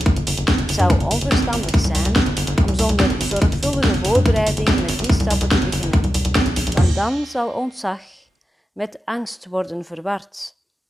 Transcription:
<<
  \new Staff \with { instrumentName = "Analog synth bass" } { \clef bass \time 4/4 \tempo 4 = 143 r16 g,,16 g,,16 g,,16 r16 g,,16 g,,16 g,16 r16 g,,16 g,,16 g,,16 r16 aes,,16 aes,,16 aes,,16 | r16 c,16 c,16 c,16 r16 g,,16 g,,16 g,,16 r16 c,16 c,16 c,16 r16 aes,,16 aes,,16 aes,,16 | r16 g,,16 g,,16 g,,16 r16 g,,16 g,,16 g,16 r16 g,,16 g,,16 g,,16 r16 aes,,16 aes,,16 aes,,16 | r16 c,16 c,16 c,16 r16 g,,16 g,,16 g,,16 r16 c,16 c,16 c,16 r16 b,,16 b,,16 b,,16 |
g,,8 r2. r8 | }
  \new DrumStaff \with { instrumentName = "Drums" } \drummode { \time 4/4 <hh bd>16 hh16 hho16 hh16 <hh bd sn>16 hh16 hho16 hh16 <hh bd>16 hh16 hho16 hh16 <hh bd sn>16 hh16 hho16 hh32 hh32 | <hh bd>16 hh16 hho16 hh16 <hh bd sn>16 hh16 hho16 hh16 <hh bd>16 hh16 hho16 hh16 <hh bd sn>16 hh16 hho16 hh32 hh32 | <hh bd>16 hh16 hho16 hh16 <hh bd sn>16 hh16 hho16 hh16 <hh bd>16 hh16 hho16 hh16 <hh bd sn>16 hh16 hho16 hh32 hh32 | <hh bd>16 hh16 hho16 hh16 <hh bd sn>16 hh16 hho16 hh16 <hh bd>16 hh16 hho16 hh16 <hh bd sn>16 hh16 hho16 hh32 hh32 |
<cymc bd tomfh>4 r4 r4 r4 | }
>>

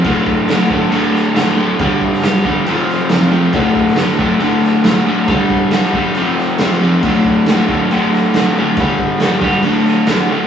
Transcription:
<<
  \new Staff \with { instrumentName = "Overdriven electric guitar" } { \clef bass \time 4/4 \key g \major \tempo 4 = 138 <d, a, d>4 <d, a, d>8 <d, a, d>8 <d, a, d>4 <d, a, d>8 <d, a, d>8 | <g, d g>4 <g, d g>8 <g, d g>8 <f, c f>4 <f, c f>8 <f, c f>8 | <d, a, d>4 <d, a, d>8 <d, a, d>8 <d, a, d>4 <d, a, d>8 <d, a, d>8 | <g, d g>4 <g, d g>8 <g, d g>8 <f, c f>4 <f, c f>8 <f, c f>8 |
<d, a, d>4 <d, a, d>8 <d, a, d>8 <d, a, d>4 <d, a, d>8 <d, a, d>8 | <g, d g>4 <g, d g>8 <g, d g>8 <d, a, d>4 <d, a, d>8 <d, a, d>8 | }
  \new DrumStaff \with { instrumentName = "Drums" } \drummode { \time 4/4 <cymc bd>8 bd8 <cymc sn>8 bd8 cymc8 sn8 <cymc sn>4 | <cymc bd>8 bd16 sn16 <cymc sn>8 bd8 cymc8 sn8 <cymc sn>4 | <cymc bd>8 bd16 sn16 <cymc sn>8 bd8 cymc8 sn8 <cymc sn>4 | <cymc bd>8 bd8 <cymc sn>8 bd8 cymc8 sn8 <cymc sn>4 |
<cymc bd>8 bd8 <cymc sn>8 bd8 cymc8 sn8 <cymc sn>4 | <cymc bd>8 bd8 <cymc sn>8 bd8 cymc8 sn8 <cymc sn>4 | }
>>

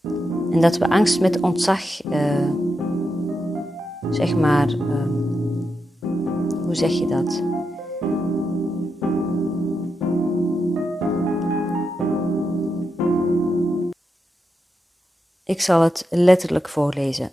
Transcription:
\new Staff \with { instrumentName = "Tine electric piano" } { \time 4/4 \key f \minor \tempo 4 = 120 << { r1 | r2 r8 ees''8 f''8 g''8 | r1 | r2 r8 aes''8 f''8 c''8 |
r1 | r4. ees''8 f''8 aes''8 aes''8 bes''8 | r1 | } \\ { <f bes c' ees' aes'>8 <f bes c' ees' f'>4 <f bes c' ees' f'>4. r4 | <f aes c' ees' g'>8 <f aes c' ees' f'>4 <f aes c' ees' g'>4. r4 | <bes, f c' des' ees' aes'>8 <bes, f c' des' ees' f'>4 <bes, f c' des' ees' aes'>4. r4 | <f aes c' ees' g'>8 <f aes c' ees' g'>4 <f aes c' ees' f'>4. r4 |
<f aes c' ees' g'>4. r8 <f aes c' ees' g'>4. r8 | <f aes c' ees' f'>4. r8 <f aes c' ees' aes'>4. r8 | <f aes c' ees' g'>4. r8 <f aes c' ees' f'>4. r8 | } >> }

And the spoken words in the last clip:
en dat we angst met ontzag, zeg maar, hoe zeg je dat? Ik zal het letterlijk voorlezen.